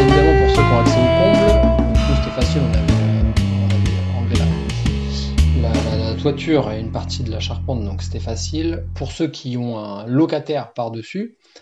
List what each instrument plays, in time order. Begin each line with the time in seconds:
0.08 upright bass B1, tenor saxophone G4, kick, snare, ride
0.40 kick
0.55 upright bass A1, tenor saxophone F4, kick, hi-hat pedal, ride
0.86 snare, ride
0.91 tenor saxophone E4
1.01 upright bass E1
1.33 snare
1.47 upright bass B1, floor tom, hi-hat pedal
1.63 high tom
1.79 high tom
1.94 upright bass C2, kick, crash
2.26 muted upright bass stroke
2.41 upright bass E2, kick, hi-hat pedal, ride
2.73 kick, ride
2.88 upright bass A2, kick, snare, ride
3.21 kick
3.36 upright bass G2, kick, hi-hat pedal, ride
3.70 ride
3.85 upright bass F#2, kick, ride
4.34 upright bass E2, kick, hi-hat pedal, ride
4.50 upright bass C#2
4.67 upright bass A#1, ride
4.85 upright bass C#2, kick, ride
5.38 upright bass D#2, kick, hi-hat pedal, ride
5.74 snare, ride
5.91 upright bass F1